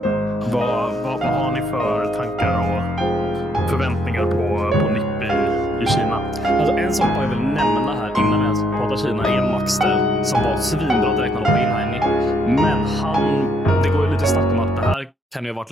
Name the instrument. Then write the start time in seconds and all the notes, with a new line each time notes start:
grand piano
0.03 G#1 G#2 C5
0.61 G#3 C4 D#4 D#5
1.21 G#1 G#2 F5
1.80 G#3 C4 D#4 D#5
2.39 F1 F2 F5
2.98 G#3 C4 F4 G5
3.55 F1 F2 G#5
4.17 G#3 C4 F4
4.71 C#1 C#2 C#5
5.29 G#3 C#4 F4 F5
5.86 C#1 C#2 G5
6.45 G#3 C#4 F5
6.49 F4
7.01 G#1 G#2 G#5
7.58 G#3 D#4 G#4 A#5
8.15 G#1 G#2 C6
8.72 G#3 D#4 G#4
9.20 C2
9.25 C1 D#5
9.81 G#3 D#4 F#4 F#5
10.35 C1 C2 G#5
10.90 G#3 D#4 F#4 F#5
11.45 C#1 C#2 F5
12.02 G#3 C#4 F4 G#5
12.57 C#1 C#2 A#5
13.14 G#3 C#4 F4 G#5
13.65 F#1 F#2 A#4
14.24 A#3 C#4 F#4 C#5
14.83 F#1 F#2 D#5